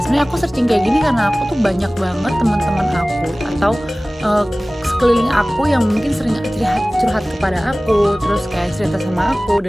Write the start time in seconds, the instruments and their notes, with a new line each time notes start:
Already playing: upright bass B1, flute A5
0.05 grand piano D#3 D#4 D#5, high bongo, high conga, long guiro, maracas
0.21 grand piano F#3 F#4 A4, high conga, claves, maracas
0.37 high bongo, high conga, short guiro, maracas
0.53 upright bass F#2, grand piano D#3 D#4 D#5, high bongo, high conga, short guiro, maracas
0.69 grand piano F#3 F#4 A4, flute F#5, high bongo, high conga, long guiro, maracas
0.85 upright bass B1, grand piano D#3 D#4 D#5, flute G#5, high bongo, high conga, claves, maracas
1.01 upright bass A#1, flute B5, high bongo, low bongo, high conga, short guiro, maracas
1.17 grand piano D3 D4 D5, flute G#5, high bongo, high conga, short guiro, maracas
1.33 high bongo, high conga, long guiro, claves, maracas
1.49 grand piano D3 D4 D5, high conga, maracas
1.65 grand piano F3 F4 G#4, high bongo, high conga, short guiro, claves, maracas
1.80 upright bass F2, grand piano F3 F4 G#4, high bongo, high conga, short guiro, maracas
1.96 high bongo, high conga, long guiro, maracas
2.13 grand piano D3 D4 D5, high bongo, high conga, maracas
2.28 upright bass D#2, grand piano F3 F4 G#4, flute A#5, high bongo, low bongo, high conga, short guiro, claves, maracas
2.44 flute G#5, high bongo, high conga, short guiro, maracas
2.60 grand piano D#3 D#4 D#5, high bongo, high conga, long guiro, maracas
2.76 grand piano F#3 F#4 A#4, flute F#5, high conga, claves, maracas
2.92 flute F5, high bongo, high conga, short guiro, maracas
3.07 upright bass A#1, grand piano D3 D4 D5, high bongo, high conga, short guiro, maracas
3.24 grand piano F3 F4 G#4, high bongo, high conga, long guiro, maracas
3.39 upright bass D2, grand piano D3 D4 D5, high bongo, high conga, claves, maracas
3.52 upright bass D#2, high bongo
3.56 high conga, short guiro, maracas
3.62 low bongo
3.72 grand piano D#3 D#4 D#5, low bongo, high conga, short guiro, maracas
3.87 cowbell, high conga, long guiro, claves, maracas
4.04 grand piano D#3 D#4 D#5, high conga, maracas
4.20 grand piano F#3 F#4 A#4, cowbell, high conga, short guiro, claves, maracas
4.36 upright bass A#1, grand piano F#3 F#4 A#4, high conga, short guiro, maracas
4.52 cowbell, high conga, long guiro, maracas
4.68 grand piano D#3 D#4 D#5, high conga, maracas
4.84 upright bass D#2, grand piano F#3 F#4 A#4, flute D#6, cowbell, high conga, short guiro, claves, maracas
5.00 flute C#6, cowbell, high conga, short guiro, maracas
5.16 grand piano D#3 D#4 D#5, cowbell, high conga, long guiro, maracas
5.32 grand piano F#3 F#4 A#4, flute B5, high conga, claves, maracas
5.48 flute A#5, cowbell, high conga, short guiro, maracas
5.64 upright bass F#2, grand piano D#3 D#4 D#5, high conga, short guiro, maracas
5.80 grand piano F#3 F#4 A#4, cowbell, high conga, long guiro, maracas
5.96 upright bass F#2, grand piano D#3 D#4 D#5, high conga, claves, maracas
6.11 upright bass G#2, cowbell, high conga, short guiro, maracas
6.28 grand piano D#3 D#4 D#5, cowbell, high conga, short guiro, maracas
6.44 cowbell, high conga, long guiro, claves, maracas
6.60 grand piano D#3 D#4 D#5, flute F#5, high conga, maracas
6.76 grand piano F#3 F#4 G#4, flute G#5, cowbell, high conga, short guiro, claves, maracas
6.92 upright bass D#2, grand piano F#3 F#4 G#4, flute F#5, high conga, short guiro, maracas
7.08 cowbell, high conga, long guiro, maracas
7.25 grand piano D#3 D#4 D#5, high conga, maracas
7.39 upright bass D#2, grand piano F#3 F#4 G#4, cowbell, high conga, short guiro, claves, maracas
7.56 cowbell, high conga, short guiro, maracas
7.73 grand piano D#3 D#4 D#5, cowbell, high conga, long guiro, maracas
7.88 grand piano F#3 F#4 A#4, flute C#6, high conga, claves, maracas
8.04 flute D#6, cowbell, high conga, short guiro, maracas
8.19 upright bass A#1, grand piano D#3 D#4 D#5, flute C#6, high conga, short guiro, maracas
8.36 grand piano F#3 F#4 A#4, cowbell, high conga, long guiro, maracas
8.51 upright bass A#1, grand piano D#3 D#4 D#5, high conga, claves, maracas
8.68 upright bass G#1, cowbell, high conga, short guiro, maracas
8.84 grand piano D#3 D#4 D#5, cowbell, high conga, short guiro, maracas
9.00 cowbell, high conga, long guiro, claves, maracas
9.16 grand piano D#3 D#4 D#5, flute A#5, high conga, maracas
9.32 grand piano F#3 F#4 G#4, flute B5, cowbell, high conga, short guiro, claves, maracas
9.47 upright bass D#2, grand piano F#3 F#4 G#4, flute A#5, high conga, short guiro, maracas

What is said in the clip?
Sebenarnya aku searching kayak gini karena aku tuh banyak banget teman-teman aku atau uh, sekeliling aku yang mungkin sering curhat curhat kepada aku terus kayak cerita sama aku.